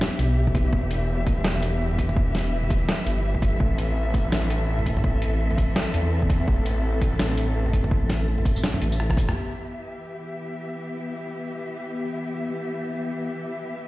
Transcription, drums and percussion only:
0.01 snare loud
0.19 closed hi-hat medium
0.47 kick medium
0.55 kick loud
0.55 closed hi-hat medium
0.73 kick loud
0.91 closed hi-hat medium
1.27 kick loud
1.27 closed hi-hat medium
1.44 snare loud
1.63 closed hi-hat medium
1.91 mid tom soft
1.99 kick medium
1.99 closed hi-hat medium
2.09 mid tom medium
2.16 kick loud
2.35 snare medium
2.35 closed hi-hat medium
2.38 closed hi-hat medium
2.41 closed hi-hat soft
2.63 mid tom soft
2.70 kick loud
2.70 closed hi-hat medium
2.89 snare loud
3.07 closed hi-hat medium
3.35 kick medium
3.42 kick loud
3.42 closed hi-hat medium
3.60 kick loud
3.78 closed hi-hat medium
4.14 kick loud
4.14 closed hi-hat medium
4.32 snare loud
4.50 closed hi-hat medium
4.79 mid tom soft
4.86 kick medium
4.86 closed hi-hat medium
4.97 mid tom medium
5.04 kick loud
5.22 closed hi-hat medium
5.51 mid tom soft
5.58 kick loud
5.58 closed hi-hat medium
5.76 snare loud
5.94 closed hi-hat medium
6.22 kick medium
6.30 kick loud
6.30 closed hi-hat medium
6.48 kick loud
6.66 closed hi-hat medium
7.01 kick loud
7.01 closed hi-hat medium
7.19 snare loud
7.37 closed hi-hat medium
7.66 mid tom soft
7.73 kick medium
7.73 closed hi-hat medium
7.84 mid tom medium
7.91 kick loud
8.10 snare medium
8.10 closed hi-hat medium
8.38 mid tom soft
8.45 kick loud
8.45 closed hi-hat medium
8.56 tambourine soft
8.64 snare loud
8.74 mid tom medium
8.82 closed hi-hat medium
8.92 tambourine soft
9.00 cross-stick medium
9.10 kick medium
9.10 cross-stick medium
9.17 kick loud
9.17 closed hi-hat medium
9.17 tambourine soft
9.29 cross-stick medium
9.29 mid tom medium

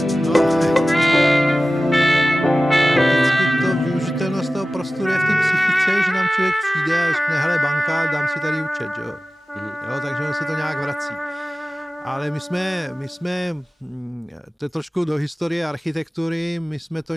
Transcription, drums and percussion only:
0.09 shaker medium
0.24 shaker soft
0.35 cross-stick medium
0.35 shaker medium
0.50 shaker medium
0.61 shaker medium
0.76 cross-stick medium
0.76 shaker medium
0.88 shaker loud
1.02 shaker soft

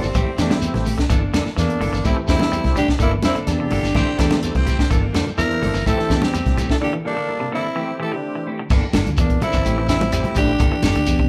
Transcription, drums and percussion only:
0.03 shekere medium
0.14 kick medium
0.14 closed hi-hat medium
0.14 high conga medium
0.14 shekere medium
0.38 snare medium
0.38 closed hi-hat soft
0.38 shekere medium
0.50 snare medium
0.50 high conga loud
0.50 shekere soft
0.62 closed hi-hat medium
0.62 shekere medium
0.74 snare soft
0.74 closed hi-hat soft
0.74 high conga medium
0.74 low conga medium
0.85 open hi-hat medium
0.85 high conga medium
0.85 low conga medium
0.85 shekere medium
0.98 kick medium
0.98 snare medium
0.98 closed hi-hat soft
0.98 shekere soft
1.09 kick loud
1.09 closed hi-hat medium
1.09 shekere medium
1.34 snare medium
1.34 closed hi-hat medium
1.34 high conga loud
1.34 shekere medium
1.46 snare soft
1.46 shekere soft
1.58 snare soft
1.58 closed hi-hat medium
1.58 shekere medium
1.70 closed hi-hat soft
1.81 open hi-hat medium
1.81 high conga medium
1.81 low conga medium
1.81 shekere soft
1.94 shekere medium
2.05 kick medium
2.05 closed hi-hat medium
2.05 high conga medium
2.05 shekere medium
2.28 kick medium
2.28 snare medium
2.28 closed hi-hat medium
2.28 shekere medium
2.39 snare medium
2.39 high conga loud
2.39 shekere soft
2.53 closed hi-hat medium
2.53 shekere medium
2.64 kick medium
2.64 snare soft
2.64 closed hi-hat soft
2.64 high conga medium
2.75 kick medium
2.75 closed hi-hat medium
2.75 high conga medium
2.75 low conga medium
2.75 shekere medium
2.88 kick medium
2.88 snare medium
2.88 shekere soft
3.00 kick medium
3.00 closed hi-hat medium
3.00 shekere medium
3.23 snare medium
3.23 closed hi-hat medium
3.23 high conga loud
3.23 shekere medium
3.36 closed hi-hat soft
3.36 shekere soft
3.47 snare soft
3.47 closed hi-hat medium
3.47 shekere medium
3.70 open hi-hat medium
3.70 high conga medium
3.70 low conga medium
3.70 shekere soft
3.83 snare soft
3.83 shekere medium
3.95 kick medium
3.95 closed hi-hat medium
3.95 high conga medium
3.95 shekere medium
4.19 kick medium
4.19 snare medium
4.19 closed hi-hat medium
4.19 shekere medium
4.31 snare medium
4.31 high conga loud
4.31 shekere soft
4.43 closed hi-hat medium
4.43 shekere medium
4.55 kick medium
4.55 closed hi-hat soft
4.55 high conga medium
4.67 kick medium
4.67 closed hi-hat medium
4.67 low conga medium
4.67 shekere medium
4.79 kick medium
4.79 snare medium
4.79 closed hi-hat soft
4.79 shekere soft
4.91 kick loud
4.91 closed hi-hat medium
4.91 shekere medium
5.14 snare medium
5.14 closed hi-hat medium
5.14 high conga medium
5.14 shekere loud
5.27 high conga medium
5.27 shekere soft
5.38 snare soft
5.38 closed hi-hat medium
5.38 shekere medium
5.51 closed hi-hat soft
5.63 open hi-hat medium
5.63 high conga medium
5.63 low conga medium
5.63 shekere soft
5.75 shekere medium
5.86 kick medium
5.86 closed hi-hat medium
5.86 shekere medium
5.99 snare soft
6.10 kick medium
6.10 snare medium
6.10 closed hi-hat soft
6.10 shekere medium
6.22 snare medium
6.22 high conga loud
6.22 shekere soft
6.34 closed hi-hat medium
6.34 shekere medium
6.46 kick medium
6.46 snare soft
6.46 closed hi-hat soft
6.46 high conga medium
6.46 low conga medium
6.57 kick medium
6.57 closed hi-hat medium
6.57 low conga medium
6.57 shekere medium
6.70 kick medium
6.70 snare medium
6.70 shekere soft
8.70 kick loud
8.70 snare soft
8.70 crash medium
8.70 shekere medium
8.93 snare medium
8.93 closed hi-hat medium
8.93 high conga loud
8.93 shekere medium
9.06 closed hi-hat soft
9.06 high conga medium
9.06 shekere soft
9.17 kick medium
9.17 closed hi-hat medium
9.17 shekere medium
9.30 kick medium
9.30 closed hi-hat soft
9.41 closed hi-hat medium
9.41 high conga medium
9.41 low conga medium
9.41 shekere soft
9.52 kick medium
9.52 closed hi-hat soft
9.52 shekere medium
9.65 closed hi-hat medium
9.65 shekere medium
9.88 snare medium
9.88 closed hi-hat medium
9.88 shekere medium
10.01 closed hi-hat soft
10.01 high conga loud
10.01 shekere soft
10.12 closed hi-hat medium
10.12 shekere medium
10.24 closed hi-hat soft
10.24 high conga medium
10.24 low conga medium
10.35 kick medium
10.35 closed hi-hat medium
10.35 low conga medium
10.35 shekere medium
10.47 shekere soft
10.59 kick loud
10.59 closed hi-hat medium
10.59 shekere medium
10.83 snare medium
10.83 closed hi-hat medium
10.83 high conga loud
10.83 shekere loud
10.94 closed hi-hat soft
10.94 shekere soft
11.06 kick medium
11.06 closed hi-hat medium
11.06 shekere medium
11.19 kick medium

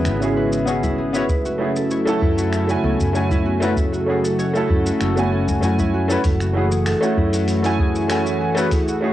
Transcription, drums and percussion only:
0.05 finger snap medium
0.05 shaker medium
0.22 shaker soft
0.53 shaker medium
0.67 shaker medium
0.83 kick medium
0.83 low conga medium
0.83 shaker soft
1.14 shaker medium
1.29 kick loud
1.29 shaker medium
1.45 shaker soft
1.76 shaker medium
1.91 shaker soft
2.07 shaker soft
2.22 kick loud
2.38 shaker medium
2.53 finger snap medium
2.53 shaker soft
2.69 shaker soft
2.84 high conga medium
3.00 kick medium
3.00 shaker medium
3.15 shaker medium
3.31 kick medium
3.31 low conga medium
3.31 shaker soft
3.46 high conga medium
3.63 shaker medium
3.77 kick loud
3.77 shaker medium
3.94 shaker soft
4.25 shaker medium
4.39 shaker soft
4.55 shaker soft
4.70 kick loud
4.86 shaker medium
5.00 finger snap medium
5.00 shaker medium
5.17 high conga medium
5.17 shaker soft
5.48 kick medium
5.48 low conga medium
5.48 shaker medium
5.63 shaker medium
5.78 kick medium
5.78 low conga medium
5.78 shaker soft
6.10 shaker medium
6.24 kick loud
6.24 open hi-hat medium
6.24 shaker medium
6.40 finger snap soft
6.40 shaker soft
6.72 shaker medium
6.86 finger snap loud
6.86 open hi-hat medium
6.86 shaker medium
7.03 shaker soft
7.17 kick medium
7.33 open hi-hat soft
7.33 shaker medium
7.48 open hi-hat medium
7.48 shaker medium
7.64 open hi-hat soft
7.64 shaker soft
7.79 kick loud
7.95 shaker medium
8.09 finger snap loud
8.09 open hi-hat medium
8.09 shaker medium
8.26 shaker soft
8.57 shaker medium
8.71 kick loud
8.71 open hi-hat medium
8.71 shaker medium
8.88 shaker soft

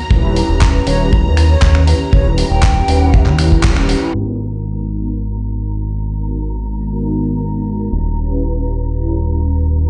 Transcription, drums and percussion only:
0.11 kick loud
0.36 open hi-hat medium
0.61 kick loud
0.61 clap loud
0.87 open hi-hat medium
1.13 kick loud
1.37 finger snap medium
1.37 open hi-hat loud
1.62 kick loud
1.62 clap loud
1.75 finger snap medium
1.87 open hi-hat loud
2.13 kick loud
2.38 open hi-hat loud
2.63 kick loud
2.63 clap loud
2.88 open hi-hat loud
3.14 kick loud
3.26 clap soft
3.39 finger snap medium
3.39 open hi-hat loud
3.52 kick medium
3.63 kick loud
3.63 clap loud
3.76 finger snap medium
3.89 open hi-hat loud

